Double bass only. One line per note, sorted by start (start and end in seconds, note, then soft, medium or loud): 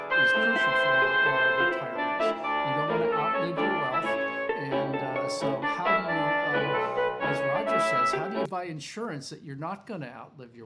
0.00 0.24 E2 medium
0.32 2.08 A1 medium
2.18 2.84 D2 medium
2.88 3.53 A1 medium
3.56 3.76 D2 medium
4.02 4.67 A1 medium
4.71 5.36 E1 medium
5.38 5.58 A1 medium
5.62 5.83 D2 medium
5.84 6.50 E2 medium
6.52 7.18 B1 loud
7.21 7.41 E2 medium
7.45 7.66 G1 medium
7.67 8.33 A1 medium
8.36 8.46 E1 medium